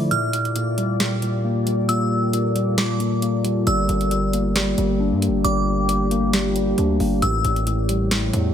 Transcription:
Already playing: tine electric piano D3 F3 A3, ambient pad F4 D5
0.11 tine electric piano A#2, ambient pad A#3 G4, synth bell F6, closed hi-hat
0.33 closed hi-hat
0.45 closed hi-hat
0.56 tine electric piano A#2, closed hi-hat
0.78 tine electric piano G3, closed hi-hat
1.00 tine electric piano A#2, snare, closed hi-hat
1.22 tine electric piano A#2, closed hi-hat
1.45 tine electric piano A#3
1.67 tine electric piano G3, closed hi-hat
1.89 tine electric piano A#2, ambient pad A4, synth bell E6, closed hi-hat
2.33 tine electric piano A#2, closed hi-hat
2.56 tine electric piano G3, closed hi-hat
2.78 tine electric piano A#2, synth bell D6, snare, closed hi-hat
3.00 tine electric piano A#2, closed hi-hat
3.22 tine electric piano A#3, closed hi-hat
3.45 tine electric piano G3, closed hi-hat
3.67 808-style bass G1, tine electric piano G3, ambient pad G4, synth bell E6, closed hi-hat
3.89 808-style bass G1, closed hi-hat
4.01 closed hi-hat
4.11 tine electric piano G3, closed hi-hat
4.33 tine electric piano A#3, closed hi-hat
4.56 tine electric piano G3, snare, closed hi-hat
4.78 808-style bass G1, tine electric piano G3, closed hi-hat
5.00 tine electric piano D4
5.12 808-style bass G2
5.22 tine electric piano A#3, closed hi-hat
5.28 808-style bass G1
5.44 808-style bass G1, tine electric piano G3, synth bell D6, closed hi-hat
5.89 tine electric piano G3, closed hi-hat
6.11 tine electric piano A#3, closed hi-hat
6.33 tine electric piano G3, snare, closed hi-hat
6.56 tine electric piano G3, closed hi-hat
6.78 808-style bass D2, tine electric piano D4, closed hi-hat
7.00 808-style bass G1, tine electric piano A#3, open hi-hat
7.22 808-style bass A1, tine electric piano A2, ambient pad A3 E4 G4 C#5, synth bell E6, closed hi-hat
7.45 808-style bass A1, closed hi-hat
7.56 closed hi-hat
7.67 tine electric piano A2, closed hi-hat
7.89 tine electric piano G3, closed hi-hat
8.11 tine electric piano A2, snare, closed hi-hat
8.33 808-style bass E2, tine electric piano A2, closed hi-hat

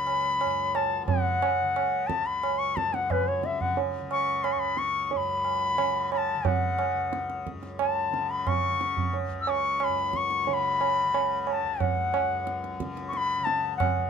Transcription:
Already playing: tanpura C#2 F#2 C#3, bansuri B5
0.07 tabla na
0.41 tanpura F#2, tabla na
0.75 bansuri A5, tabla na
1.02 tanpura C#3
1.07 bansuri F#5, tabla tin, tabla ge
1.42 tabla na
1.61 tanpura C#3
1.76 tabla na
2.07 bansuri A5, tabla ke
2.20 tanpura C#2
2.26 bansuri B5
2.43 tabla na
2.59 bansuri C#6
2.76 tanpura F#2, bansuri A5, tabla ke
2.94 bansuri F#5, tabla te
3.10 bansuri B4, tabla na, tabla ge
3.28 bansuri C#5
3.39 tanpura C#3
3.43 bansuri E5, tabla te
3.61 bansuri F#5, tabla ge
3.77 tabla tin
3.98 tanpura C#3
4.11 bansuri C#6, tabla na
4.44 bansuri B5, tabla na
4.53 tanpura C#2, bansuri C#6
4.59 bansuri B5
4.77 bansuri C#6, tabla te
5.07 bansuri C#6
5.11 tanpura F#2, bansuri C#6, tabla tin
5.17 bansuri B5
5.45 tabla na
5.75 tanpura C#3, tabla na
6.12 bansuri B5, tabla na
6.18 bansuri A5
6.34 tanpura C#3
6.45 bansuri F#5, tabla tin, tabla ge
6.79 tabla na
6.93 tanpura C#2
7.13 tabla te
7.30 tabla te
7.47 tabla ke
7.51 tanpura F#2
7.63 tabla te
7.79 bansuri A5, tabla na
8.11 tanpura C#3, tabla te
8.30 bansuri B5
8.47 bansuri C#6, tabla na, tabla ge
8.69 tanpura C#3
8.81 tabla te
8.97 tabla ge
9.14 tabla tin
9.28 tanpura C#2
9.41 bansuri E6
9.47 bansuri C#6, tabla na
9.80 bansuri B5, tabla na
9.87 tanpura F#2
10.13 bansuri C#6, tabla ke
10.30 tabla te
10.45 tanpura C#3, tabla tin
10.50 bansuri B5 C#6
10.81 tabla na
11.03 tanpura C#3
11.14 tabla na
11.42 bansuri B5
11.47 bansuri B5, tabla na
11.52 bansuri A5
11.62 tanpura C#2
11.80 bansuri F#5, tabla tin, tabla ge
12.14 tabla na
12.21 tanpura F#2
12.47 tabla te
12.64 tabla te
12.80 tanpura C#3, tabla ke
12.97 tabla te
13.08 bansuri C#6
13.13 bansuri B5 C#6, tabla te
13.37 tanpura C#3
13.44 bansuri A5, tabla te
13.77 bansuri F#5, tabla na, tabla ge
13.96 tanpura C#2

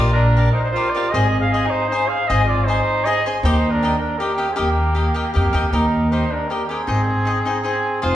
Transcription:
Already playing: upright bass A#1, trumpet F4 D5
0.13 trumpet D4 A#4
0.37 cavaquinho G4 A#4 D5 F5
0.52 trumpet D#4 C5
0.59 trumpet D#4 A#4 C5
0.71 trumpet F4 C5
0.76 cavaquinho G4 A#4 D5 F5
0.90 trumpet F4 D5
0.95 cavaquinho G4 A#4 D5 F5
1.11 upright bass G#1, trumpet G#4 D#5, cavaquinho G#4 C5
1.15 cavaquinho D#5 G#5
1.41 trumpet G#4 F5
1.49 trumpet G#4 D#5
1.54 cavaquinho G#4 C5 D#5 G#5
1.66 trumpet D#4
1.70 trumpet C5
1.88 trumpet D#4 C5
1.92 cavaquinho G#4 C5 D#5 G#5
2.08 trumpet G#4 F5
2.26 upright bass G#1, trumpet G#4 D#5, cavaquinho G#4
2.30 cavaquinho C5 D#5 G#5
2.45 trumpet F4 D5
2.65 trumpet D#4 C5, cavaquinho G#4 C5
2.69 cavaquinho D#5 G#5
3.05 cavaquinho G#4 C5 D#5 G#5, trumpet G#4 D#5
3.26 cavaquinho G#4 C5 D#5 G#5
3.43 upright bass D#2, trumpet D#4 C5, cavaquinho G4 A#4 D#5 G5
3.70 trumpet D4 A#4
3.83 cavaquinho G4 A#4 D#5 G5
3.99 trumpet D4 A#4
4.18 trumpet A#3 G4, cavaquinho G4 A#4 D#5 G5
4.38 cavaquinho G4 A#4 D#5 G5
4.49 trumpet C4 G#4
4.56 upright bass D#2, trumpet A#3 G4, cavaquinho G4 A#4 D#5 G5
4.95 cavaquinho G4 A#4 D#5 G5
5.14 cavaquinho G4 A#4 D#5 G5
5.33 upright bass F2, trumpet A#3 G4, cavaquinho G4 A#4 D#5 G5
5.53 upright bass D#2, cavaquinho G4 A#4 D#5 G5
5.71 upright bass D#2, trumpet D#4 A#4, cavaquinho G4 A#4 D#5 G5
6.10 trumpet D#4 C5, cavaquinho G4 A#4 D#5 G5
6.30 trumpet D4 A#4
6.48 trumpet A#3 G4, cavaquinho G4 A#4 D#5 G5
6.67 trumpet C4 G#4, cavaquinho G4 A#4 D#5
6.71 cavaquinho G5
6.87 upright bass G#1, cavaquinho D#4 G#4 C5 D#5
7.25 cavaquinho D#4 G#4 C5 D#5
7.45 cavaquinho D#4 G#4 C5 D#5
7.63 trumpet C4 G#4, cavaquinho D#4 G#4 C5 D#5
8.02 upright bass F1, cavaquinho F4 G#4 C5 F5, trumpet F4 C5

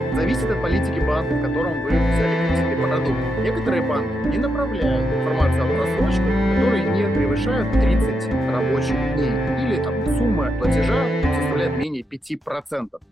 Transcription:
Already playing: cello C3, woodwind section E4 C5 A5
0.12 upright bass A1, cello B2, felt piano C4
0.42 felt piano A4
0.71 upright bass E2, cello C3, felt piano C4
1.01 upright bass C2, felt piano A4
1.30 upright bass B1, felt piano D4
1.61 upright bass A1
1.89 upright bass A1, cello E3, felt piano C4
2.19 felt piano A4
2.49 upright bass E2, felt piano C4
2.78 cello C3, felt piano A4
3.07 upright bass A1, cello B2, felt piano C4
3.36 cello A2, felt piano A4
3.66 upright bass E2, felt piano C4
3.96 felt piano A4
4.24 upright bass A1, felt piano D4
4.82 upright bass A1, cello C3, felt piano C4
5.12 felt piano A4
5.40 upright bass E2, felt piano C4
5.69 cello E3, felt piano A4
5.98 upright bass A1, cello F#3, felt piano C4
6.27 cello G3, felt piano A4
6.56 upright bass E2, felt piano C4
6.86 cello G2, felt piano A4
7.15 upright bass A1, felt piano D4
7.45 cello A2
7.73 upright bass A1, felt piano C4
8.02 felt piano A4
8.31 upright bass E2, cello C3, felt piano C4
8.60 felt piano A4
8.89 upright bass A1, cello D3, felt piano C4
9.18 cello C3, felt piano A4
9.47 upright bass E2, felt piano C4
9.77 felt piano A4
10.06 upright bass A1, felt piano D4
10.64 upright bass A1, cello E3, felt piano C4
10.93 felt piano A4
11.23 upright bass E2, cello D3, felt piano C4
11.52 cello C3, felt piano A4
11.74 cello C3

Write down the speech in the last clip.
Зависит от политики банка, в котором вы взяли кредитный продукт. Некоторые банки не направляют информацию о просрочках, которые не превышают 30 рабочих дней. Или там сумма платежа составляет менее 5%.